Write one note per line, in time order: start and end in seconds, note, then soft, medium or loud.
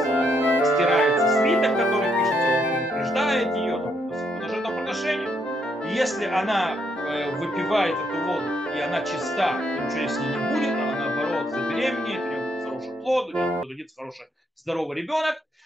0.03 0.59 E2 loud
0.03 0.62 C4 loud
0.03 0.62 C5 loud
0.03 0.23 F5 loud
0.03 0.24 F5 loud
0.21 0.41 G5 loud
0.41 0.50 E5 loud
0.41 0.61 E5 loud
0.59 1.19 D3 loud
0.59 1.16 D4 loud
0.59 1.46 A4 loud
0.59 0.88 F5 loud
0.59 0.90 F5 loud
0.88 0.99 G5 loud
0.88 0.97 G5 loud
0.97 1.19 A5 loud
0.97 1.03 A5 loud
1.17 1.75 C3 loud
1.17 1.76 A3 medium
1.17 1.36 F5 loud
1.17 1.37 F5 loud
1.35 1.74 E5 loud
1.74 2.33 A#2 loud
1.74 2.34 G3 medium
1.74 2.28 G4 loud
1.74 2.02 G5 loud
1.74 2.06 G5 loud
2.03 2.11 A5 medium
2.03 2.13 A5 loud
2.12 2.21 A#5 loud
2.12 2.33 A#5 loud
2.30 2.75 C3 medium
2.30 2.91 E3 medium
2.30 2.91 C5 loud
2.30 2.63 A5 loud
2.30 2.62 A5 loud
2.61 2.71 G5 medium
2.61 2.71 G5 loud
2.71 2.91 G5 medium
2.71 2.78 G5 loud
2.90 3.89 F2 medium
2.90 3.46 A3 medium
2.90 3.79 A4 medium
2.90 3.90 F5 medium
2.90 3.89 F5 loud
3.51 3.72 A3 medium
3.71 3.92 A#3 medium
3.90 4.10 C4 medium
4.10 4.40 F2 medium
4.10 4.41 F3 medium
4.10 4.70 A3 medium
4.10 4.37 F4 medium
4.10 4.42 F5 soft
4.39 4.48 G2 soft
4.39 4.48 G3 soft
4.39 4.44 G4 medium
4.39 4.49 G5 soft
4.48 4.57 A2 medium
4.48 4.57 A3 medium
4.48 4.66 A4 medium
4.48 4.68 A5 soft
4.67 4.86 F2 medium
4.67 4.77 F3 medium
4.67 5.27 C4 soft
4.67 4.88 F4 medium
4.67 4.75 F5 medium
4.86 5.25 G2 medium
4.86 5.25 G3 medium
4.86 5.25 G4 medium
4.86 5.25 G5 soft
5.25 5.46 A2 medium
5.25 5.45 A3 medium
5.25 5.84 D4 medium
5.25 5.34 A4 medium
5.25 5.45 A5 medium
5.44 5.65 C3 medium
5.44 5.53 C4 medium
5.44 5.62 C5 medium
5.44 5.64 C6 medium
5.62 5.84 A#2 medium
5.62 5.72 A#3 medium
5.62 5.71 A#4 medium
5.62 5.86 A#5 medium
5.80 6.13 A2 medium
5.80 6.11 A3 medium
5.80 6.40 C4 medium
5.80 6.13 A4 medium
5.85 6.12 A5 medium
6.11 6.22 G2 medium
6.11 6.19 G3 soft
6.11 6.20 G4 medium
6.11 6.23 G5 soft
6.19 6.40 F2 medium
6.19 6.39 F3 medium
6.19 6.40 F4 medium
6.19 6.41 F5 medium
6.39 6.90 G2 medium
6.39 6.48 A#3 soft
6.39 6.96 A#3 medium
6.39 6.70 G4 medium
6.39 6.70 G5 medium
6.59 6.68 A#3 soft
6.69 6.78 A4 medium
6.69 6.76 A5 medium
6.76 6.86 A#3 soft
6.76 6.95 A#4 medium
6.76 6.82 A#5 medium
6.95 7.46 F#2 medium
6.95 7.05 D4 soft
6.95 9.22 D4 medium
6.95 7.17 G4 medium
6.95 7.01 G5 medium
7.13 7.24 D4 soft
7.13 7.35 A4 medium
7.13 7.34 A5 medium
7.33 7.42 D4 soft
7.33 7.55 C5 medium
7.33 7.53 C6 medium
7.51 8.02 G2 medium
7.51 7.61 D4 medium
7.51 7.71 A#4 medium
7.51 7.69 A#5 medium
7.70 7.80 D4 medium
7.70 7.93 D5 medium
7.70 7.76 D6 medium
7.90 7.99 D4 medium
7.90 8.11 C5 medium
7.90 8.09 C6 medium
8.09 8.59 G2 medium
8.09 8.18 D4 soft
8.09 8.40 A#4 medium
8.09 8.39 A#5 medium
8.27 8.36 D4 medium
8.38 8.49 A4 medium
8.38 8.50 A5 medium
8.46 8.55 D4 medium
8.46 8.68 G4 medium
8.46 8.67 G5 medium
8.65 9.23 F2 medium
8.65 9.23 D4 medium
8.65 8.94 F4 medium
8.65 8.92 F5 medium
8.93 8.99 G4 medium
8.93 8.97 G5 medium
9.01 9.24 A4 medium
9.01 9.22 A5 medium
9.20 9.78 E2 medium
9.20 9.78 C4 medium
9.20 9.42 F4 loud
9.20 9.40 F5 medium
9.40 9.61 G4 medium
9.40 9.58 G5 medium
9.59 9.80 E4 medium
9.59 9.79 E5 medium
9.77 10.34 D2 medium
9.77 10.36 A#3 medium
9.77 10.36 D4 medium
9.77 10.06 F4 medium
9.77 10.07 F5 medium
10.05 10.18 G4 medium
10.05 10.14 G5 medium
10.14 10.37 A4 medium
10.14 10.35 A5 medium
10.34 10.94 C3 medium
10.34 10.92 A3 medium
10.34 11.23 A3 medium
10.34 10.56 F4 loud
10.34 10.53 F5 medium
10.53 10.75 E4 medium
10.53 10.59 E5 medium
10.74 10.94 F4 medium
10.74 10.91 F5 medium
10.92 11.51 A#2 medium
10.92 11.53 D4 medium
10.92 11.24 G4 medium
10.92 10.99 G5 medium
11.23 11.31 A4 medium
11.23 11.34 A5 medium
11.32 11.41 A#4 medium
11.32 11.52 A#5 medium
11.51 12.14 A#2 medium
11.51 12.08 A#3 medium
11.51 12.14 E4 medium
11.51 11.72 G4 medium
11.51 11.59 G5 medium
11.72 11.77 E4 medium
11.72 11.76 E5 medium
11.83 11.88 F4 medium
11.83 11.95 F5 medium
11.92 12.11 G4 medium
11.92 12.14 G5 medium
12.12 13.14 A2 medium
12.12 13.02 C4 medium
12.12 13.14 F4 medium
12.12 12.72 A4 medium
12.12 12.73 A5 medium
13.34 13.63 F2 medium
13.34 13.61 F3 medium
13.34 13.63 F4 medium
13.34 13.48 F4 medium
13.34 13.63 F5 medium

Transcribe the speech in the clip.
стирается свиток, который пишется, он предупреждает ее, там там приношение. Если она э, выпивает эту воду, и она чиста, то ничего с ней не будет, она наоборот забеременеет, у нее будет хороший плод, у нее будет родиться хороший здоровый ребенок.